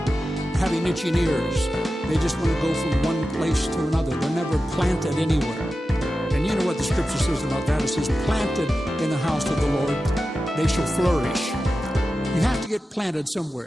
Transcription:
0.06 G1 B3 D4 E4 A4, kick, closed hi-hat, crash, tambourine
0.36 B3 E4 A4, closed hi-hat, tambourine
0.54 G1, kick, closed hi-hat
0.66 B3 E4 A4, snare, clap, closed hi-hat, tambourine
0.84 A1
0.96 B4, closed hi-hat
1.13 B1 B3 E4 A4, kick, closed hi-hat
1.25 A1 C4 E4 G4 A4 B4 C5, closed hi-hat, tambourine
1.55 A4, kick, closed hi-hat, tambourine
1.73 A1 C4 G4 A4, closed hi-hat
1.85 A4, snare, clap, closed hi-hat, tambourine
2.03 C2
2.14 A#1 C4 G4 A4, kick, open hi-hat, tambourine
2.33 B1, closed hi-hat
2.44 C2 C4 D4 E4 G4 A4 C5, kick, closed hi-hat, tambourine
2.74 C4 E4 A4, closed hi-hat, tambourine
2.92 D2, kick, closed hi-hat
3.03 C4 E4 A4, muted slap bass stroke, snare, clap, closed hi-hat, tambourine
3.22 C2
3.32 D2 C4 E4 G4 A4, closed hi-hat
3.51 C4 E4 G4, kick, closed hi-hat
3.63 C4 E4 G4, closed hi-hat, tambourine
3.92 E5, kick, closed hi-hat, tambourine
4.10 E2 C4 E4 G4, closed hi-hat
4.22 G5, snare, clap, closed hi-hat, tambourine
4.40 C4 E4 G4
4.52 C2 A5, kick, open hi-hat, tambourine
4.70 F#1 C4 E4 G4, closed hi-hat
4.80 G1 B3 D4 E4 A4 B4, kick, closed hi-hat, tambourine
5.11 B3 E4 A4, closed hi-hat, tambourine
5.29 G1, kick, closed hi-hat
5.41 B3 E4 A4, muted slap bass stroke, snare, clap, closed hi-hat, tambourine
5.60 A1
5.71 B4, closed hi-hat
5.89 B1 B3 E4 A4, kick, closed hi-hat
5.99 A1 C4 E4 G4 A4 B4 C5, closed hi-hat, tambourine
6.30 A4, kick, closed hi-hat, tambourine
6.48 A1 C4 G4 A4, closed hi-hat
6.60 snare, clap, closed hi-hat, tambourine
6.79 C2
6.90 A#1 C4 G4 A4 E5, kick, open hi-hat, tambourine
7.08 B1, closed hi-hat
7.19 C2 C4 D4 E4 G4 A4 D5, kick, closed hi-hat, tambourine
7.39 C5
7.49 C4 E4 A4, closed hi-hat, tambourine
7.68 D2 A4, kick, closed hi-hat
7.79 C4 E4 A4, snare, clap, closed hi-hat, tambourine
7.97 C2
8.08 D2 C4 E4 G4 A4 B4, kick, open hi-hat
8.27 C4 E4 G4, kick, closed hi-hat
8.38 C4 E4 G4 C5, closed hi-hat, tambourine
8.69 D5, kick, snare, closed hi-hat, tambourine
8.86 E2 C4 E4 G4 C5, closed hi-hat
8.98 snare, closed hi-hat
9.16 C4 E4 G4
9.23 E5
9.27 C2 D5, snare, open hi-hat
9.45 F#1 C4 E4 G4, snare, closed hi-hat
9.56 G1 G3 B3 D4 E4 A4 B4, kick, crash, tambourine
9.87 B3 E4 A4 E5, closed hi-hat, tambourine
10.05 G1, kick, closed hi-hat
10.16 B3 E4 A4 F#5, muted slap bass stroke, snare, clap, closed hi-hat, tambourine
10.35 A1
10.46 E5, closed hi-hat
10.64 B1 B3 E4 A4, kick, closed hi-hat
10.75 A1 A3 C4 E4 G4 A4 B4, closed hi-hat, tambourine
11.05 D5, kick, closed hi-hat, tambourine
11.23 A1 C4 G4 A4, closed hi-hat
11.35 snare, clap, closed hi-hat, tambourine
11.53 C2
11.65 A#1 C4 G4 A4 C5, kick, open hi-hat, tambourine
11.83 B1, closed hi-hat
11.94 C2 C3 C4 D4 E4 G4 G#4 A4, kick, closed hi-hat, tambourine
12.02 A4
12.24 C4 E4 A4, closed hi-hat, tambourine
12.43 D2, kick, closed hi-hat
12.54 C4 E4 A4, muted slap bass stroke, snare, clap, closed hi-hat, tambourine

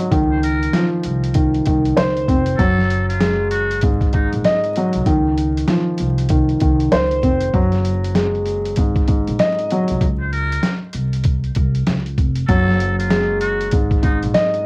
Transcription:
Already playing: G#2 F#3 D#5
0.11 C#2 D#3, kick, closed hi-hat
0.31 C5
0.43 A#4, closed hi-hat
0.63 closed hi-hat
0.73 F3, snare, closed hi-hat
1.03 C2, closed hi-hat
1.24 closed hi-hat
1.34 D#3, kick, closed hi-hat
1.54 closed hi-hat
1.66 C2 D#3, kick, closed hi-hat
1.85 closed hi-hat
1.97 C#2 C5, snare, closed hi-hat
2.17 closed hi-hat
2.28 F1 C4, kick, closed hi-hat
2.46 closed hi-hat
2.58 F#1 F#3 A4, kick, closed hi-hat
2.78 snare
2.90 closed hi-hat
3.09 F4, closed hi-hat
3.21 G#3, snare, closed hi-hat
3.51 F#4, closed hi-hat
3.71 closed hi-hat
3.81 G#1 G#2, kick, closed hi-hat
4.01 kick, closed hi-hat
4.13 G#2 D#4, kick, closed hi-hat
4.33 A#1, closed hi-hat
4.44 D#5, snare, closed hi-hat
4.64 closed hi-hat
4.76 F#3, closed hi-hat
4.93 C2, closed hi-hat
5.06 C#2 D#3, kick, closed hi-hat
5.38 closed hi-hat
5.57 closed hi-hat
5.68 F3, snare, closed hi-hat
5.98 C2, closed hi-hat
6.18 closed hi-hat
6.29 D#3, kick, closed hi-hat
6.49 closed hi-hat
6.60 C2 D#3, kick, closed hi-hat
6.80 closed hi-hat
6.92 C#2 C5, snare, closed hi-hat
7.11 closed hi-hat
7.23 F1 C4, kick, closed hi-hat
7.40 closed hi-hat
7.54 F#1 F#3, kick, closed hi-hat
7.72 snare, closed hi-hat
7.85 closed hi-hat
8.04 closed hi-hat
8.15 G#3, snare, closed hi-hat
8.35 closed hi-hat
8.46 closed hi-hat
8.65 closed hi-hat
8.76 G#1 G#2, kick, closed hi-hat
8.96 kick, closed hi-hat
9.08 G#2, kick, closed hi-hat
9.27 A#1, closed hi-hat
9.39 D#5, snare, closed hi-hat
9.59 closed hi-hat
9.71 F#3, closed hi-hat
9.88 C2, closed hi-hat
10.01 C#2, kick, closed hi-hat
10.20 C5
10.32 A#4, closed hi-hat
10.52 closed hi-hat
10.63 snare, closed hi-hat
10.93 C2, closed hi-hat
11.13 closed hi-hat
11.24 kick, closed hi-hat
11.44 closed hi-hat
11.55 C2, kick, closed hi-hat
11.75 closed hi-hat
11.87 C#2, snare, closed hi-hat
12.06 closed hi-hat
12.18 F1, kick, closed hi-hat
12.35 closed hi-hat
12.47 F#1 F#3 A4, kick, closed hi-hat
12.68 snare
12.80 closed hi-hat
12.99 F4, closed hi-hat
13.10 G#3, snare, closed hi-hat
13.41 F#4, closed hi-hat
13.61 closed hi-hat
13.71 G#1 G#2, kick, closed hi-hat
13.91 kick, closed hi-hat
14.03 G#2 D#4, kick, closed hi-hat
14.23 A#1, closed hi-hat
14.34 D#5, snare, closed hi-hat
14.54 closed hi-hat

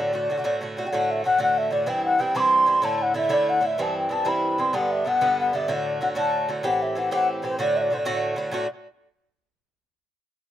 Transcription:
Already playing: A2 D3 A3 F#4
0.00 D5
0.13 A2 D3 A3 F#4
0.30 A2 D3 A3 F#4
0.38 D3 A3 F#4
0.44 A2 D3 A3 F#4
0.61 A2 D3 A3 F#4
0.77 A2 D3 A3 F#4
0.85 D3 A3 F#4 G5
0.91 A2 D3 A3 F#4 F#5
1.11 E5
1.24 A2 D3 A3 F#4 F#5
1.38 A2 D3 A3 F#4 F#5
1.58 E5
1.71 A2 D3 A3 F#4 D5
1.86 G2 E3 C4 E4 G5
2.05 F#5
2.19 G2 E3 C4 E4 G5
2.35 G2 E3 C4 E4 D6
2.40 C6
2.66 G2 E3 C4 E4
2.82 A2 D3 A3 E4 A5
3.02 F#5
3.14 A2 D3 A3 E4 E5
3.29 A2 D3 A3 E4
3.33 D5
3.49 F#5
3.61 A2 D3 A3 E4
3.66 E5
3.78 G2 E3 C4 E4
3.82 A5
3.98 G5
4.09 G2 E3 C4 E4 A5
4.25 G2 E3 C4 E4 B5
4.58 G2 E3 C4 E4 C6
4.73 G2 D3 B3 D4 F#5
4.91 E5
5.05 G2 D3 B3 D4 F#5
5.21 G2 D3 B3 D4
5.40 F#5
5.53 G2 D3 B3 D4 E5
5.68 A2 D3 A3 F#4 E5
5.74 D5
6.01 A2 D3 A3 F#4 F#5
6.15 A2 D3 A3 F#4 A5
6.48 A2 D3 A3 F#4
6.63 A2 E3 C4 G4 F#5
6.82 E5
6.95 A2 E3 C4 G4 F#5
7.11 A2 E3 C4 G4 F#5
7.42 A2 E3 C4 G4 C5
7.59 A2 D3 A3 F#4 D5
7.77 E5
7.82 D5
7.90 A2 D3 A3 F#4 C5
7.99 D5
8.05 A2 D3 A3 F#4
8.36 A2 D3 A3 F#4
8.51 A2 D3 A3 F#4 D5

